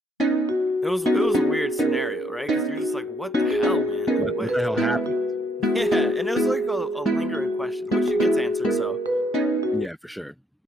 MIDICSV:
0, 0, Header, 1, 3, 480
1, 0, Start_track
1, 0, Key_signature, 5, "major"
1, 0, Tempo, 571429
1, 171, Time_signature, 4, 2, 24, 8
1, 8277, End_track
2, 0, Start_track
2, 0, Title_t, "Marimba"
2, 0, Program_c, 0, 12
2, 411, Note_on_c, 0, 66, 78
2, 525, Note_off_c, 0, 66, 0
2, 890, Note_on_c, 0, 66, 74
2, 1005, Note_off_c, 0, 66, 0
2, 1025, Note_on_c, 0, 68, 74
2, 1115, Note_off_c, 0, 68, 0
2, 1131, Note_on_c, 0, 66, 80
2, 1245, Note_off_c, 0, 66, 0
2, 1505, Note_on_c, 0, 70, 72
2, 1595, Note_off_c, 0, 70, 0
2, 2332, Note_on_c, 0, 66, 65
2, 2446, Note_off_c, 0, 66, 0
2, 2811, Note_on_c, 0, 66, 76
2, 2926, Note_off_c, 0, 66, 0
2, 2945, Note_on_c, 0, 68, 80
2, 3035, Note_off_c, 0, 68, 0
2, 3051, Note_on_c, 0, 66, 81
2, 3165, Note_off_c, 0, 66, 0
2, 3426, Note_on_c, 0, 70, 75
2, 3515, Note_off_c, 0, 70, 0
2, 3771, Note_on_c, 0, 71, 79
2, 3885, Note_off_c, 0, 71, 0
2, 4250, Note_on_c, 0, 66, 77
2, 4365, Note_off_c, 0, 66, 0
2, 4731, Note_on_c, 0, 66, 78
2, 4845, Note_off_c, 0, 66, 0
2, 4865, Note_on_c, 0, 68, 76
2, 4955, Note_off_c, 0, 68, 0
2, 4971, Note_on_c, 0, 66, 79
2, 5085, Note_off_c, 0, 66, 0
2, 5345, Note_on_c, 0, 68, 75
2, 5435, Note_off_c, 0, 68, 0
2, 6171, Note_on_c, 0, 66, 70
2, 6285, Note_off_c, 0, 66, 0
2, 6650, Note_on_c, 0, 66, 74
2, 6765, Note_off_c, 0, 66, 0
2, 6785, Note_on_c, 0, 68, 81
2, 6875, Note_off_c, 0, 68, 0
2, 6890, Note_on_c, 0, 66, 83
2, 7005, Note_off_c, 0, 66, 0
2, 7264, Note_on_c, 0, 70, 75
2, 7354, Note_off_c, 0, 70, 0
2, 7609, Note_on_c, 0, 71, 77
2, 7724, Note_off_c, 0, 71, 0
2, 8090, Note_on_c, 0, 66, 80
2, 8205, Note_off_c, 0, 66, 0
2, 8277, End_track
3, 0, Start_track
3, 0, Title_t, "Synth stab"
3, 0, Program_c, 1, 62
3, 167, Note_on_c, 1, 59, 91
3, 170, Note_on_c, 1, 61, 83
3, 173, Note_on_c, 1, 63, 100
3, 615, Note_off_c, 1, 59, 0
3, 616, Note_off_c, 1, 61, 0
3, 618, Note_off_c, 1, 63, 0
3, 888, Note_on_c, 1, 59, 76
3, 891, Note_on_c, 1, 61, 70
3, 893, Note_on_c, 1, 63, 84
3, 1041, Note_off_c, 1, 59, 0
3, 1043, Note_off_c, 1, 61, 0
3, 1044, Note_off_c, 1, 63, 0
3, 1128, Note_on_c, 1, 59, 94
3, 1131, Note_on_c, 1, 61, 86
3, 1133, Note_on_c, 1, 63, 101
3, 1281, Note_off_c, 1, 59, 0
3, 1283, Note_off_c, 1, 61, 0
3, 1284, Note_off_c, 1, 63, 0
3, 1502, Note_on_c, 1, 59, 72
3, 1505, Note_on_c, 1, 61, 68
3, 1507, Note_on_c, 1, 63, 84
3, 1632, Note_off_c, 1, 59, 0
3, 1633, Note_off_c, 1, 61, 0
3, 1634, Note_off_c, 1, 63, 0
3, 2088, Note_on_c, 1, 59, 90
3, 2090, Note_on_c, 1, 61, 86
3, 2093, Note_on_c, 1, 63, 103
3, 2535, Note_off_c, 1, 59, 0
3, 2537, Note_off_c, 1, 61, 0
3, 2538, Note_off_c, 1, 63, 0
3, 2808, Note_on_c, 1, 59, 75
3, 2810, Note_on_c, 1, 61, 70
3, 2813, Note_on_c, 1, 63, 87
3, 2961, Note_off_c, 1, 59, 0
3, 2962, Note_off_c, 1, 61, 0
3, 2964, Note_off_c, 1, 63, 0
3, 3048, Note_on_c, 1, 59, 96
3, 3051, Note_on_c, 1, 61, 86
3, 3053, Note_on_c, 1, 63, 105
3, 3201, Note_off_c, 1, 59, 0
3, 3203, Note_off_c, 1, 61, 0
3, 3204, Note_off_c, 1, 63, 0
3, 3422, Note_on_c, 1, 59, 74
3, 3425, Note_on_c, 1, 61, 69
3, 3427, Note_on_c, 1, 63, 85
3, 3552, Note_off_c, 1, 59, 0
3, 3553, Note_off_c, 1, 61, 0
3, 3554, Note_off_c, 1, 63, 0
3, 4008, Note_on_c, 1, 56, 92
3, 4010, Note_on_c, 1, 59, 86
3, 4013, Note_on_c, 1, 64, 103
3, 4455, Note_off_c, 1, 56, 0
3, 4456, Note_off_c, 1, 59, 0
3, 4458, Note_off_c, 1, 64, 0
3, 4727, Note_on_c, 1, 56, 78
3, 4730, Note_on_c, 1, 59, 68
3, 4732, Note_on_c, 1, 64, 84
3, 4881, Note_off_c, 1, 56, 0
3, 4882, Note_off_c, 1, 59, 0
3, 4884, Note_off_c, 1, 64, 0
3, 4968, Note_on_c, 1, 56, 90
3, 4970, Note_on_c, 1, 59, 86
3, 4973, Note_on_c, 1, 64, 100
3, 5121, Note_off_c, 1, 56, 0
3, 5122, Note_off_c, 1, 59, 0
3, 5124, Note_off_c, 1, 64, 0
3, 5342, Note_on_c, 1, 56, 73
3, 5344, Note_on_c, 1, 59, 67
3, 5347, Note_on_c, 1, 64, 79
3, 5472, Note_off_c, 1, 56, 0
3, 5473, Note_off_c, 1, 59, 0
3, 5474, Note_off_c, 1, 64, 0
3, 5928, Note_on_c, 1, 56, 89
3, 5930, Note_on_c, 1, 59, 83
3, 5932, Note_on_c, 1, 64, 101
3, 6375, Note_off_c, 1, 56, 0
3, 6377, Note_off_c, 1, 59, 0
3, 6378, Note_off_c, 1, 64, 0
3, 6647, Note_on_c, 1, 56, 78
3, 6650, Note_on_c, 1, 59, 69
3, 6652, Note_on_c, 1, 64, 84
3, 6801, Note_off_c, 1, 56, 0
3, 6802, Note_off_c, 1, 59, 0
3, 6803, Note_off_c, 1, 64, 0
3, 6887, Note_on_c, 1, 56, 88
3, 6890, Note_on_c, 1, 59, 85
3, 6892, Note_on_c, 1, 64, 103
3, 7041, Note_off_c, 1, 56, 0
3, 7042, Note_off_c, 1, 59, 0
3, 7043, Note_off_c, 1, 64, 0
3, 7261, Note_on_c, 1, 56, 76
3, 7263, Note_on_c, 1, 59, 67
3, 7266, Note_on_c, 1, 64, 78
3, 7391, Note_off_c, 1, 56, 0
3, 7392, Note_off_c, 1, 59, 0
3, 7394, Note_off_c, 1, 64, 0
3, 7846, Note_on_c, 1, 59, 91
3, 7849, Note_on_c, 1, 61, 82
3, 7851, Note_on_c, 1, 63, 97
3, 8277, Note_off_c, 1, 59, 0
3, 8277, Note_off_c, 1, 61, 0
3, 8277, Note_off_c, 1, 63, 0
3, 8277, End_track
0, 0, End_of_file